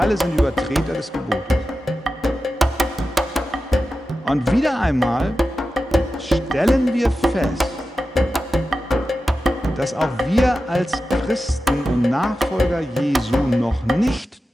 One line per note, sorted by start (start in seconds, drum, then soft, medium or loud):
0.02 cowbell soft
0.02 djembe slap medium
0.02 high conga soft
0.02 low conga medium
0.02 djembe bass medium
0.20 cowbell soft
0.20 djembe slap medium
0.38 bombo rim soft
0.38 bombo low medium
0.38 djembe tone medium
0.57 bombo rim medium
0.57 cowbell soft
0.57 djembe slap medium
0.57 djembe tone soft
0.76 djembe slap medium
0.76 djembe slap soft
0.76 high conga medium
0.76 djembe bass medium
0.76 low conga medium
0.95 cowbell soft
1.14 bombo rim soft
1.14 djembe slap medium
1.32 bombo rim medium
1.32 cowbell soft
1.32 djembe tone soft
1.50 bombo rim soft
1.50 bombo low loud
1.50 cowbell medium
1.50 djembe slap soft
1.50 high conga soft
1.50 low conga medium
1.50 djembe bass medium
1.69 bombo rim soft
1.69 djembe slap medium
1.87 cowbell soft
1.87 high conga medium
2.06 bombo rim medium
2.06 djembe tone medium
2.06 high conga soft
2.24 cowbell soft
2.24 djembe slap medium
2.24 high conga soft
2.24 djembe bass medium
2.24 low conga medium
2.45 cowbell soft
2.61 bombo rim soft
2.61 bombo low medium
2.61 djembe slap medium
2.80 bombo rim medium
2.80 cowbell soft
2.80 djembe slap medium
2.80 djembe tone medium
2.98 djembe slap soft
2.98 high conga medium
2.98 low conga medium
2.98 djembe bass medium
3.17 cowbell soft
3.17 djembe slap medium
3.36 bombo rim soft
3.36 djembe slap medium
3.54 bombo rim medium
3.54 djembe tone soft
3.72 bombo rim soft
3.72 bombo low medium
3.72 cowbell medium
3.72 djembe slap soft
3.72 high conga soft
3.72 djembe bass medium
3.72 low conga medium
3.91 bombo rim soft
3.91 djembe slap medium
4.09 high conga medium
4.28 bombo rim medium
4.28 high conga soft
4.28 djembe tone medium
4.47 cowbell soft
4.47 djembe slap medium
4.47 high conga soft
4.47 low conga medium
4.47 djembe bass medium
4.65 cowbell soft
4.83 bombo rim soft
4.83 bombo low medium
5.02 bombo rim medium
5.02 cowbell soft
5.02 djembe tone medium
5.20 djembe slap soft
5.20 high conga medium
5.20 low conga medium
5.20 djembe bass medium
5.39 cowbell soft
5.39 djembe tone medium
5.58 bombo rim soft
5.58 djembe slap medium
5.76 bombo rim medium
5.76 cowbell soft
5.76 djembe tone medium
5.94 bombo low medium
5.94 cowbell medium
5.94 djembe slap soft
5.94 djembe tone medium
5.94 djembe bass medium
5.94 low conga medium
6.14 djembe slap medium
6.31 cowbell soft
6.31 djembe tone medium
6.31 high conga medium
6.50 bombo rim medium
6.50 djembe slap soft
6.50 djembe tone medium
6.68 cowbell soft
6.68 djembe tone medium
6.68 low conga medium
6.68 djembe bass medium
6.87 cowbell soft
7.05 bombo low medium
7.05 djembe tone medium
7.05 high conga soft
7.23 bombo rim medium
7.23 cowbell soft
7.23 djembe slap medium
7.23 djembe tone medium
7.23 high conga soft
7.42 bombo rim soft
7.42 high conga medium
7.42 djembe bass medium
7.42 low conga medium
7.60 cowbell soft
7.60 djembe slap medium
7.60 high conga soft
7.60 djembe bass soft
7.79 bombo rim soft
7.79 djembe slap soft
7.98 bombo rim medium
7.98 cowbell soft
7.98 djembe slap medium
7.98 high conga soft
8.16 bombo rim soft
8.16 bombo low loud
8.16 cowbell medium
8.16 djembe slap soft
8.16 high conga soft
8.16 djembe bass medium
8.16 low conga medium
8.34 bombo rim soft
8.34 djembe slap medium
8.54 cowbell soft
8.54 djembe tone medium
8.54 high conga medium
8.71 bombo rim medium
8.71 djembe tone medium
8.71 high conga soft
8.91 cowbell medium
8.91 djembe slap medium
8.91 high conga soft
8.91 djembe bass medium
8.91 low conga medium
9.09 cowbell medium
9.28 bombo rim soft
9.28 bombo low loud
9.28 djembe slap medium
9.46 bombo rim medium
9.46 cowbell soft
9.46 djembe slap medium
9.46 djembe tone medium
9.64 djembe slap soft
9.64 high conga medium
9.64 djembe bass medium
9.64 low conga medium
9.82 cowbell soft
10.01 bombo rim soft
10.01 djembe slap medium
10.19 bombo rim medium
10.19 cowbell soft
10.19 djembe tone medium
10.37 bombo rim soft
10.37 bombo low loud
10.37 cowbell medium
10.37 djembe slap soft
10.37 high conga soft
10.37 djembe bass medium
10.37 low conga medium
10.56 bombo rim soft
10.56 djembe slap medium
10.75 cowbell soft
10.75 high conga medium
10.93 bombo rim medium
10.93 djembe tone medium
10.93 high conga soft
11.11 cowbell soft
11.11 djembe slap medium
11.11 high conga soft
11.11 low conga medium
11.11 djembe bass medium
11.30 cowbell soft
11.49 bombo rim soft
11.49 bombo low medium
11.67 bombo rim medium
11.67 cowbell soft
11.67 djembe slap medium
11.67 djembe tone medium
11.86 djembe slap soft
11.86 high conga medium
11.86 low conga medium
11.86 djembe bass medium
12.04 cowbell soft
12.23 bombo rim soft
12.23 djembe slap medium
12.41 bombo rim medium
12.41 cowbell soft
12.41 djembe slap medium
12.41 djembe tone medium
12.59 bombo rim soft
12.59 bombo low medium
12.59 cowbell medium
12.59 djembe slap soft
12.59 high conga soft
12.59 low conga medium
12.59 djembe bass medium
12.79 bombo rim soft
12.96 cowbell soft
12.96 high conga medium
13.15 bombo rim medium
13.15 djembe slap medium
13.15 djembe tone medium
13.15 high conga soft
13.33 cowbell medium
13.33 djembe slap medium
13.33 high conga soft
13.33 low conga medium
13.33 djembe bass medium
13.52 cowbell medium
13.71 bombo rim soft
13.71 bombo low medium
13.89 bombo rim medium
13.89 cowbell soft
13.89 djembe slap medium
13.89 djembe tone medium
14.07 djembe slap soft
14.07 high conga medium
14.07 low conga medium
14.07 djembe bass medium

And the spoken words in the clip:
alle sind Übertreter des Gebotes. Und wieder einmal stellen wir fest, dass auch wir als Christen und Nachfolger Jesu noch nicht